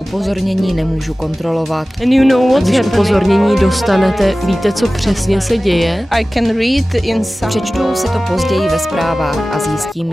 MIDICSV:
0, 0, Header, 1, 7, 480
1, 0, Start_track
1, 0, Tempo, 319829
1, 75, Time_signature, 4, 2, 24, 8
1, 14886, End_track
2, 0, Start_track
2, 0, Title_t, "Trumpet"
2, 0, Program_c, 0, 56
2, 3449, Note_on_c, 0, 64, 66
2, 3823, Note_off_c, 0, 64, 0
2, 3873, Note_on_c, 0, 63, 58
2, 3944, Note_on_c, 0, 65, 86
2, 3967, Note_off_c, 0, 63, 0
2, 4422, Note_on_c, 0, 68, 86
2, 4445, Note_off_c, 0, 65, 0
2, 4894, Note_off_c, 0, 68, 0
2, 4912, Note_on_c, 0, 70, 95
2, 5228, Note_on_c, 0, 72, 96
2, 5250, Note_off_c, 0, 70, 0
2, 5691, Note_off_c, 0, 72, 0
2, 5710, Note_on_c, 0, 70, 77
2, 5779, Note_off_c, 0, 70, 0
2, 5855, Note_on_c, 0, 68, 91
2, 6297, Note_off_c, 0, 68, 0
2, 6335, Note_on_c, 0, 65, 76
2, 7539, Note_off_c, 0, 65, 0
2, 11157, Note_on_c, 0, 65, 76
2, 11619, Note_on_c, 0, 66, 90
2, 11642, Note_off_c, 0, 65, 0
2, 12087, Note_on_c, 0, 70, 89
2, 12109, Note_off_c, 0, 66, 0
2, 12556, Note_off_c, 0, 70, 0
2, 12565, Note_on_c, 0, 72, 94
2, 12886, Note_on_c, 0, 75, 99
2, 12909, Note_off_c, 0, 72, 0
2, 13356, Note_off_c, 0, 75, 0
2, 13383, Note_on_c, 0, 73, 85
2, 13554, Note_on_c, 0, 72, 99
2, 13577, Note_off_c, 0, 73, 0
2, 14016, Note_off_c, 0, 72, 0
2, 14047, Note_on_c, 0, 68, 92
2, 14886, Note_off_c, 0, 68, 0
2, 14886, End_track
3, 0, Start_track
3, 0, Title_t, "Grand piano"
3, 0, Program_c, 1, 0
3, 874, Note_on_c, 1, 60, 57
3, 876, Note_on_c, 1, 55, 55
3, 878, Note_on_c, 1, 51, 58
3, 878, Note_on_c, 1, 62, 58
3, 887, Note_on_c, 1, 67, 65
3, 1025, Note_off_c, 1, 60, 0
3, 1026, Note_off_c, 1, 55, 0
3, 1027, Note_off_c, 1, 51, 0
3, 1027, Note_off_c, 1, 62, 0
3, 1031, Note_off_c, 1, 67, 0
3, 3264, Note_on_c, 1, 52, 60
3, 3267, Note_on_c, 1, 63, 57
3, 3272, Note_on_c, 1, 58, 55
3, 3274, Note_on_c, 1, 61, 59
3, 3277, Note_on_c, 1, 67, 63
3, 3886, Note_off_c, 1, 52, 0
3, 3888, Note_off_c, 1, 63, 0
3, 3890, Note_off_c, 1, 58, 0
3, 3892, Note_off_c, 1, 61, 0
3, 3893, Note_off_c, 1, 67, 0
3, 3929, Note_on_c, 1, 65, 47
3, 3933, Note_on_c, 1, 54, 54
3, 3933, Note_on_c, 1, 60, 52
3, 3934, Note_on_c, 1, 70, 49
3, 3935, Note_on_c, 1, 73, 62
3, 4204, Note_off_c, 1, 65, 0
3, 4206, Note_off_c, 1, 54, 0
3, 4206, Note_off_c, 1, 60, 0
3, 4206, Note_off_c, 1, 70, 0
3, 4207, Note_off_c, 1, 73, 0
3, 5371, Note_on_c, 1, 60, 51
3, 5377, Note_on_c, 1, 54, 57
3, 5377, Note_on_c, 1, 65, 50
3, 5378, Note_on_c, 1, 70, 52
3, 5392, Note_on_c, 1, 73, 64
3, 5646, Note_off_c, 1, 60, 0
3, 5649, Note_off_c, 1, 54, 0
3, 5649, Note_off_c, 1, 65, 0
3, 5649, Note_off_c, 1, 70, 0
3, 5656, Note_off_c, 1, 73, 0
3, 6634, Note_on_c, 1, 58, 55
3, 6634, Note_on_c, 1, 63, 56
3, 6635, Note_on_c, 1, 53, 62
3, 6642, Note_on_c, 1, 68, 54
3, 6646, Note_on_c, 1, 72, 68
3, 6789, Note_off_c, 1, 58, 0
3, 6789, Note_off_c, 1, 63, 0
3, 6790, Note_off_c, 1, 53, 0
3, 6793, Note_off_c, 1, 68, 0
3, 6795, Note_off_c, 1, 72, 0
3, 7119, Note_on_c, 1, 53, 65
3, 7126, Note_on_c, 1, 58, 64
3, 7127, Note_on_c, 1, 72, 75
3, 7129, Note_on_c, 1, 68, 58
3, 7131, Note_on_c, 1, 63, 60
3, 7272, Note_off_c, 1, 53, 0
3, 7275, Note_off_c, 1, 58, 0
3, 7276, Note_off_c, 1, 72, 0
3, 7277, Note_off_c, 1, 68, 0
3, 7278, Note_off_c, 1, 63, 0
3, 7773, Note_on_c, 1, 54, 60
3, 7779, Note_on_c, 1, 60, 53
3, 7781, Note_on_c, 1, 73, 60
3, 7784, Note_on_c, 1, 70, 51
3, 7785, Note_on_c, 1, 65, 51
3, 8046, Note_off_c, 1, 54, 0
3, 8050, Note_off_c, 1, 60, 0
3, 8050, Note_off_c, 1, 73, 0
3, 8052, Note_off_c, 1, 70, 0
3, 8053, Note_off_c, 1, 65, 0
3, 8569, Note_on_c, 1, 63, 65
3, 8571, Note_on_c, 1, 53, 67
3, 8573, Note_on_c, 1, 68, 61
3, 8575, Note_on_c, 1, 58, 59
3, 8583, Note_on_c, 1, 72, 77
3, 8716, Note_off_c, 1, 63, 0
3, 8717, Note_off_c, 1, 53, 0
3, 8718, Note_off_c, 1, 68, 0
3, 8720, Note_off_c, 1, 58, 0
3, 8724, Note_off_c, 1, 72, 0
3, 10655, Note_on_c, 1, 65, 48
3, 10662, Note_on_c, 1, 73, 65
3, 10663, Note_on_c, 1, 70, 53
3, 10668, Note_on_c, 1, 54, 57
3, 10668, Note_on_c, 1, 60, 51
3, 10926, Note_off_c, 1, 65, 0
3, 10930, Note_off_c, 1, 70, 0
3, 10930, Note_off_c, 1, 73, 0
3, 10932, Note_off_c, 1, 54, 0
3, 10932, Note_off_c, 1, 60, 0
3, 11121, Note_on_c, 1, 53, 57
3, 11127, Note_on_c, 1, 68, 53
3, 11129, Note_on_c, 1, 63, 54
3, 11138, Note_on_c, 1, 58, 49
3, 11141, Note_on_c, 1, 72, 66
3, 11399, Note_off_c, 1, 53, 0
3, 11402, Note_off_c, 1, 68, 0
3, 11403, Note_off_c, 1, 63, 0
3, 11407, Note_off_c, 1, 58, 0
3, 11409, Note_off_c, 1, 72, 0
3, 11612, Note_on_c, 1, 70, 52
3, 11617, Note_on_c, 1, 54, 56
3, 11617, Note_on_c, 1, 60, 54
3, 11617, Note_on_c, 1, 65, 50
3, 11622, Note_on_c, 1, 73, 63
3, 11884, Note_off_c, 1, 70, 0
3, 11886, Note_off_c, 1, 60, 0
3, 11886, Note_off_c, 1, 65, 0
3, 11887, Note_off_c, 1, 54, 0
3, 11889, Note_off_c, 1, 73, 0
3, 13368, Note_on_c, 1, 63, 72
3, 13370, Note_on_c, 1, 53, 76
3, 13370, Note_on_c, 1, 58, 68
3, 13376, Note_on_c, 1, 68, 68
3, 13379, Note_on_c, 1, 72, 82
3, 13512, Note_off_c, 1, 63, 0
3, 13513, Note_off_c, 1, 53, 0
3, 13514, Note_off_c, 1, 58, 0
3, 13516, Note_off_c, 1, 68, 0
3, 13518, Note_off_c, 1, 72, 0
3, 13991, Note_on_c, 1, 51, 66
3, 14000, Note_on_c, 1, 66, 57
3, 14004, Note_on_c, 1, 61, 59
3, 14006, Note_on_c, 1, 56, 62
3, 14015, Note_on_c, 1, 70, 73
3, 14719, Note_off_c, 1, 51, 0
3, 14723, Note_off_c, 1, 66, 0
3, 14725, Note_off_c, 1, 61, 0
3, 14726, Note_off_c, 1, 56, 0
3, 14731, Note_off_c, 1, 70, 0
3, 14886, End_track
4, 0, Start_track
4, 0, Title_t, "Tenor saxophone"
4, 0, Program_c, 2, 66
4, 3463, Note_on_c, 2, 52, 63
4, 3830, Note_off_c, 2, 52, 0
4, 3864, Note_on_c, 2, 51, 47
4, 3963, Note_on_c, 2, 53, 72
4, 3985, Note_off_c, 2, 51, 0
4, 4453, Note_on_c, 2, 56, 75
4, 4476, Note_off_c, 2, 53, 0
4, 4910, Note_off_c, 2, 56, 0
4, 4949, Note_on_c, 2, 58, 75
4, 5234, Note_on_c, 2, 60, 80
4, 5257, Note_off_c, 2, 58, 0
4, 5694, Note_off_c, 2, 60, 0
4, 5733, Note_on_c, 2, 58, 69
4, 5797, Note_off_c, 2, 58, 0
4, 5874, Note_on_c, 2, 56, 79
4, 6308, Note_off_c, 2, 56, 0
4, 6354, Note_on_c, 2, 53, 63
4, 7548, Note_off_c, 2, 53, 0
4, 11139, Note_on_c, 2, 53, 71
4, 11623, Note_on_c, 2, 54, 72
4, 11645, Note_off_c, 2, 53, 0
4, 12092, Note_on_c, 2, 58, 79
4, 12114, Note_off_c, 2, 54, 0
4, 12554, Note_off_c, 2, 58, 0
4, 12563, Note_on_c, 2, 60, 79
4, 12882, Note_on_c, 2, 63, 84
4, 12905, Note_off_c, 2, 60, 0
4, 13354, Note_off_c, 2, 63, 0
4, 13381, Note_on_c, 2, 61, 72
4, 13554, Note_on_c, 2, 60, 75
4, 13576, Note_off_c, 2, 61, 0
4, 13991, Note_off_c, 2, 60, 0
4, 14000, Note_on_c, 2, 56, 77
4, 14886, Note_off_c, 2, 56, 0
4, 14886, End_track
5, 0, Start_track
5, 0, Title_t, "Upright bass"
5, 0, Program_c, 3, 32
5, 86, Note_on_c, 3, 34, 71
5, 528, Note_off_c, 3, 34, 0
5, 570, Note_on_c, 3, 32, 70
5, 1011, Note_off_c, 3, 32, 0
5, 1030, Note_on_c, 3, 31, 69
5, 1768, Note_off_c, 3, 31, 0
5, 1826, Note_on_c, 3, 38, 65
5, 1977, Note_off_c, 3, 38, 0
5, 1986, Note_on_c, 3, 39, 76
5, 2727, Note_off_c, 3, 39, 0
5, 2788, Note_on_c, 3, 40, 65
5, 2944, Note_off_c, 3, 40, 0
5, 2953, Note_on_c, 3, 46, 74
5, 3692, Note_off_c, 3, 46, 0
5, 3907, Note_on_c, 3, 44, 72
5, 4382, Note_off_c, 3, 44, 0
5, 4392, Note_on_c, 3, 42, 84
5, 4864, Note_off_c, 3, 42, 0
5, 4876, Note_on_c, 3, 41, 77
5, 5347, Note_off_c, 3, 41, 0
5, 5367, Note_on_c, 3, 39, 86
5, 5833, Note_off_c, 3, 39, 0
5, 5841, Note_on_c, 3, 36, 82
5, 6306, Note_off_c, 3, 36, 0
5, 6315, Note_on_c, 3, 34, 84
5, 6786, Note_off_c, 3, 34, 0
5, 6792, Note_on_c, 3, 30, 77
5, 7265, Note_off_c, 3, 30, 0
5, 7272, Note_on_c, 3, 29, 90
5, 7745, Note_off_c, 3, 29, 0
5, 7753, Note_on_c, 3, 32, 79
5, 8225, Note_off_c, 3, 32, 0
5, 8238, Note_on_c, 3, 36, 80
5, 8708, Note_off_c, 3, 36, 0
5, 8719, Note_on_c, 3, 39, 78
5, 9183, Note_off_c, 3, 39, 0
5, 9192, Note_on_c, 3, 38, 86
5, 9358, Note_off_c, 3, 38, 0
5, 9358, Note_on_c, 3, 36, 51
5, 9507, Note_off_c, 3, 36, 0
5, 9516, Note_on_c, 3, 32, 63
5, 9669, Note_off_c, 3, 32, 0
5, 9677, Note_on_c, 3, 39, 74
5, 10137, Note_off_c, 3, 39, 0
5, 10146, Note_on_c, 3, 41, 80
5, 10620, Note_off_c, 3, 41, 0
5, 10641, Note_on_c, 3, 42, 76
5, 11108, Note_off_c, 3, 42, 0
5, 11124, Note_on_c, 3, 44, 79
5, 11409, Note_off_c, 3, 44, 0
5, 11603, Note_on_c, 3, 39, 72
5, 12067, Note_off_c, 3, 39, 0
5, 12094, Note_on_c, 3, 42, 81
5, 12553, Note_off_c, 3, 42, 0
5, 12574, Note_on_c, 3, 41, 72
5, 13032, Note_off_c, 3, 41, 0
5, 13042, Note_on_c, 3, 39, 88
5, 13505, Note_off_c, 3, 39, 0
5, 13531, Note_on_c, 3, 36, 82
5, 13990, Note_off_c, 3, 36, 0
5, 14009, Note_on_c, 3, 34, 83
5, 14289, Note_off_c, 3, 34, 0
5, 14480, Note_on_c, 3, 32, 77
5, 14764, Note_off_c, 3, 32, 0
5, 14886, End_track
6, 0, Start_track
6, 0, Title_t, "Muted upright bass strokes"
6, 3751, Note_on_c, 9, 29, 33
6, 3901, Note_off_c, 9, 29, 0
6, 11433, Note_on_c, 9, 29, 37
6, 11583, Note_off_c, 9, 29, 0
6, 14316, Note_on_c, 9, 29, 41
6, 14466, Note_off_c, 9, 29, 0
6, 14786, Note_on_c, 9, 29, 37
6, 14886, Note_off_c, 9, 29, 0
6, 14886, End_track
7, 0, Start_track
7, 0, Title_t, "Drums"
7, 89, Note_on_c, 9, 38, 32
7, 92, Note_on_c, 9, 51, 49
7, 240, Note_off_c, 9, 38, 0
7, 243, Note_off_c, 9, 51, 0
7, 382, Note_on_c, 9, 36, 48
7, 532, Note_off_c, 9, 36, 0
7, 566, Note_on_c, 9, 44, 47
7, 566, Note_on_c, 9, 51, 53
7, 716, Note_off_c, 9, 44, 0
7, 716, Note_off_c, 9, 51, 0
7, 867, Note_on_c, 9, 51, 39
7, 1017, Note_off_c, 9, 51, 0
7, 1036, Note_on_c, 9, 51, 48
7, 1186, Note_off_c, 9, 51, 0
7, 1513, Note_on_c, 9, 37, 52
7, 1516, Note_on_c, 9, 44, 48
7, 1516, Note_on_c, 9, 51, 53
7, 1663, Note_off_c, 9, 37, 0
7, 1666, Note_off_c, 9, 44, 0
7, 1666, Note_off_c, 9, 51, 0
7, 1826, Note_on_c, 9, 51, 38
7, 1976, Note_off_c, 9, 51, 0
7, 2006, Note_on_c, 9, 51, 47
7, 2156, Note_off_c, 9, 51, 0
7, 2486, Note_on_c, 9, 44, 52
7, 2486, Note_on_c, 9, 51, 52
7, 2636, Note_off_c, 9, 44, 0
7, 2636, Note_off_c, 9, 51, 0
7, 2793, Note_on_c, 9, 51, 37
7, 2943, Note_off_c, 9, 51, 0
7, 2960, Note_on_c, 9, 51, 47
7, 3110, Note_off_c, 9, 51, 0
7, 3263, Note_on_c, 9, 36, 41
7, 3413, Note_off_c, 9, 36, 0
7, 3446, Note_on_c, 9, 37, 49
7, 3449, Note_on_c, 9, 44, 42
7, 3449, Note_on_c, 9, 51, 60
7, 3596, Note_off_c, 9, 37, 0
7, 3599, Note_off_c, 9, 44, 0
7, 3599, Note_off_c, 9, 51, 0
7, 3599, Note_on_c, 9, 38, 25
7, 3743, Note_on_c, 9, 51, 42
7, 3747, Note_off_c, 9, 38, 0
7, 3747, Note_on_c, 9, 38, 37
7, 3893, Note_off_c, 9, 51, 0
7, 3897, Note_off_c, 9, 38, 0
7, 3909, Note_on_c, 9, 51, 52
7, 4059, Note_off_c, 9, 51, 0
7, 4224, Note_on_c, 9, 38, 56
7, 4374, Note_off_c, 9, 38, 0
7, 4394, Note_on_c, 9, 38, 38
7, 4397, Note_on_c, 9, 44, 53
7, 4397, Note_on_c, 9, 51, 64
7, 4544, Note_off_c, 9, 38, 0
7, 4547, Note_off_c, 9, 44, 0
7, 4547, Note_off_c, 9, 51, 0
7, 4704, Note_on_c, 9, 36, 49
7, 4710, Note_on_c, 9, 51, 40
7, 4854, Note_off_c, 9, 36, 0
7, 4860, Note_off_c, 9, 51, 0
7, 4875, Note_on_c, 9, 51, 58
7, 5025, Note_off_c, 9, 51, 0
7, 5356, Note_on_c, 9, 44, 57
7, 5356, Note_on_c, 9, 51, 64
7, 5506, Note_off_c, 9, 44, 0
7, 5506, Note_off_c, 9, 51, 0
7, 5835, Note_on_c, 9, 51, 50
7, 5985, Note_off_c, 9, 51, 0
7, 6317, Note_on_c, 9, 44, 46
7, 6317, Note_on_c, 9, 51, 64
7, 6467, Note_off_c, 9, 44, 0
7, 6467, Note_off_c, 9, 51, 0
7, 6618, Note_on_c, 9, 51, 43
7, 6768, Note_off_c, 9, 51, 0
7, 6792, Note_on_c, 9, 51, 59
7, 6942, Note_off_c, 9, 51, 0
7, 7277, Note_on_c, 9, 44, 48
7, 7277, Note_on_c, 9, 51, 70
7, 7427, Note_off_c, 9, 44, 0
7, 7427, Note_off_c, 9, 51, 0
7, 7585, Note_on_c, 9, 38, 52
7, 7588, Note_on_c, 9, 51, 46
7, 7735, Note_off_c, 9, 38, 0
7, 7738, Note_off_c, 9, 51, 0
7, 7759, Note_on_c, 9, 51, 49
7, 7909, Note_off_c, 9, 51, 0
7, 8242, Note_on_c, 9, 44, 60
7, 8242, Note_on_c, 9, 51, 67
7, 8392, Note_off_c, 9, 44, 0
7, 8392, Note_off_c, 9, 51, 0
7, 8725, Note_on_c, 9, 51, 55
7, 8875, Note_off_c, 9, 51, 0
7, 9203, Note_on_c, 9, 44, 57
7, 9203, Note_on_c, 9, 51, 62
7, 9353, Note_off_c, 9, 44, 0
7, 9353, Note_off_c, 9, 51, 0
7, 9508, Note_on_c, 9, 51, 43
7, 9658, Note_off_c, 9, 51, 0
7, 9680, Note_on_c, 9, 51, 54
7, 9830, Note_off_c, 9, 51, 0
7, 10174, Note_on_c, 9, 44, 51
7, 10174, Note_on_c, 9, 51, 65
7, 10324, Note_off_c, 9, 44, 0
7, 10324, Note_off_c, 9, 51, 0
7, 10476, Note_on_c, 9, 36, 61
7, 10476, Note_on_c, 9, 51, 62
7, 10626, Note_off_c, 9, 36, 0
7, 10627, Note_off_c, 9, 51, 0
7, 11132, Note_on_c, 9, 47, 44
7, 11135, Note_on_c, 9, 44, 54
7, 11282, Note_off_c, 9, 47, 0
7, 11285, Note_off_c, 9, 44, 0
7, 11293, Note_on_c, 9, 47, 53
7, 11443, Note_off_c, 9, 47, 0
7, 11453, Note_on_c, 9, 47, 75
7, 11603, Note_off_c, 9, 47, 0
7, 11607, Note_on_c, 9, 36, 64
7, 11609, Note_on_c, 9, 49, 63
7, 11757, Note_off_c, 9, 36, 0
7, 11759, Note_off_c, 9, 49, 0
7, 12096, Note_on_c, 9, 44, 58
7, 12096, Note_on_c, 9, 51, 58
7, 12246, Note_off_c, 9, 44, 0
7, 12246, Note_off_c, 9, 51, 0
7, 12401, Note_on_c, 9, 51, 60
7, 12551, Note_off_c, 9, 51, 0
7, 13047, Note_on_c, 9, 44, 56
7, 13047, Note_on_c, 9, 51, 59
7, 13197, Note_off_c, 9, 44, 0
7, 13197, Note_off_c, 9, 51, 0
7, 13350, Note_on_c, 9, 51, 46
7, 13500, Note_off_c, 9, 51, 0
7, 13519, Note_on_c, 9, 51, 54
7, 13669, Note_off_c, 9, 51, 0
7, 14001, Note_on_c, 9, 44, 64
7, 14001, Note_on_c, 9, 51, 75
7, 14151, Note_off_c, 9, 44, 0
7, 14151, Note_off_c, 9, 51, 0
7, 14298, Note_on_c, 9, 51, 47
7, 14448, Note_off_c, 9, 51, 0
7, 14469, Note_on_c, 9, 51, 64
7, 14619, Note_off_c, 9, 51, 0
7, 14886, End_track
0, 0, End_of_file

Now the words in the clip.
upozornění nemůžu kontrolovat. A když upozornění dostanete, víte, co přesně se děje? Přečtu si to později ve zprávách a zjistím,